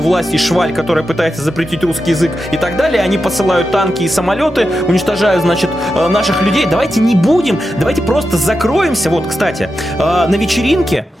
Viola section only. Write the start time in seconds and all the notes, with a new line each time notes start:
Already playing: G4
1.96 D4
2.40 D#4
3.26 G4
4.55 F#4
5.00 A4
5.97 D5
7.34 D4
7.78 F4
8.72 G4
9.68 G4
10.65 F#4